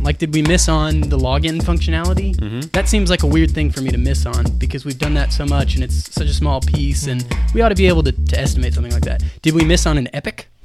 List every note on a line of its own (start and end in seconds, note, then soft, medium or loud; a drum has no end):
0.04 0.13 D2 medium
0.04 shaker soft
0.34 shaker medium
0.45 0.82 A1 medium
0.45 finger snap medium
0.45 kick loud
0.45 shaker medium
0.62 shaker soft
0.90 1.25 D2 loud
0.90 shaker medium
1.02 kick loud
1.02 shaker medium
1.19 shaker soft
1.31 1.42 D2 medium
1.48 shaker medium
1.60 1.96 D2 medium
1.60 kick loud
1.60 shaker medium
1.76 shaker soft
2.04 2.23 D2 loud
2.04 shaker medium
2.17 kick loud
2.17 shaker medium
2.33 2.42 D2 medium
2.33 shaker soft
2.62 shaker medium
2.74 3.11 A1 medium
2.74 finger snap medium
2.74 kick loud
2.74 shaker medium
2.91 shaker soft
3.19 3.53 D2 loud
3.19 shaker medium
3.31 kick loud
3.31 shaker medium
3.48 shaker soft
3.60 3.71 D2 loud
3.76 shaker medium
3.88 4.25 D2 loud
3.88 kick loud
3.88 shaker medium
4.05 shaker soft
4.33 4.52 D2 medium
4.33 shaker medium
4.45 kick loud
4.45 shaker medium
4.61 4.70 D2 medium
4.61 shaker soft
4.91 shaker medium
5.03 5.39 A1 medium
5.03 finger snap medium
5.03 kick loud
5.03 shaker medium
5.19 shaker soft
5.47 5.82 D2 loud
5.47 shaker medium
5.60 kick loud
5.60 shaker medium
5.76 shaker soft
5.89 5.99 D2 medium
6.05 shaker medium
6.17 6.54 D2 medium
6.17 kick loud
6.17 shaker medium
6.34 shaker soft
6.62 6.80 D2 loud
6.62 shaker medium
6.74 kick loud
6.74 shaker medium
6.90 6.99 D2 medium
6.90 shaker soft
7.19 shaker medium
7.31 7.68 A1 medium
7.31 finger snap medium
7.31 kick loud
7.31 shaker medium
7.48 shaker soft
7.76 8.11 D2 loud
7.76 shaker medium
7.88 kick loud
7.88 shaker medium
8.05 shaker soft
8.17 8.38 D2 medium
8.34 shaker medium
8.45 8.82 D2 loud
8.45 kick loud
8.45 closed hi-hat medium
8.45 shaker medium
8.62 shaker soft
8.74 closed hi-hat soft
8.90 9.09 D2 medium
8.90 shaker medium
9.03 kick loud
9.03 closed hi-hat medium
9.03 shaker soft
9.18 9.27 D2 medium
9.18 shaker soft
9.47 closed hi-hat soft
9.47 shaker medium
9.60 9.96 A1 medium
9.60 finger snap medium
9.60 kick loud
9.60 closed hi-hat medium
9.60 shaker medium
9.77 shaker soft